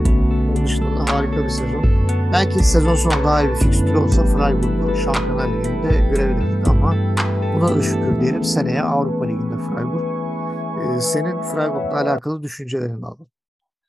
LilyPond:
<<
  \new Staff \with { instrumentName = "Ambient pad" } { \time 4/4 \key a \major \tempo 4 = 59 << { <a'' cis'''>2 b''2 | <g'' e'''>1 | <e'' gis'' cis'''>1 | } \\ { b'1~ | b'1 | b'1 | } >> }
  \new Staff \with { instrumentName = "Clean electric guitar" } { \time 4/4 \key a \major b16 a'16 d'16 a'16 cis''16 a'16 d'16 a'16 b16 a'16 d'16 a'16 cis''16 a'16 d'16 a'16 | g16 a'16 e'16 a'16 b'16 a'16 e'16 a'16 g16 a'16 e'16 a'16 b'16 a'16 e'16 a'16 | r1 | }
  \new Staff \with { instrumentName = "Tine electric piano" } { \time 4/4 \key a \major <d a b cis' fis'>4. r2 <d a b cis' e'>8 | <e a b d' g'>4. r2 <e a b d' g'>8 | <e a b c' cis' gis'>4. r4. r16 <b' e''>16 <cis'' fis''>16 <b' e''>16 | }
  \new Staff \with { instrumentName = "808-style bass" } { \clef bass \time 4/4 \key a \major b,,4.~ b,,16 fis,8. b,,4 fis,8 | g,,4.~ g,,16 fis,,8 g,16 g,4. | r1 | }
  \new DrumStaff \with { instrumentName = "Drums" } \drummode { \time 4/4 <hh bd>8 hh8 <hc hh>8 hh16 bd16 hh8 <hh bd>8 <hc hh>8 <hh bd>8 | <hh bd>8 hh8 <hc hh>8 hh16 bd16 hh8 <hh bd>8 <hc hh>8 hh8 | r4 r4 r4 r4 | }
>>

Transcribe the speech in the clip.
Onun dışında da harika bir sezon. Belki sezon sonu daha iyi bir fikstürü olsa Freiburg'u Şampiyonlar Ligi'nde görebilirdik ama buna da şükür diyelim seneye Avrupa Ligi'nde Freiburg. Senin Freiburg'la alakalı düşüncelerini alalım.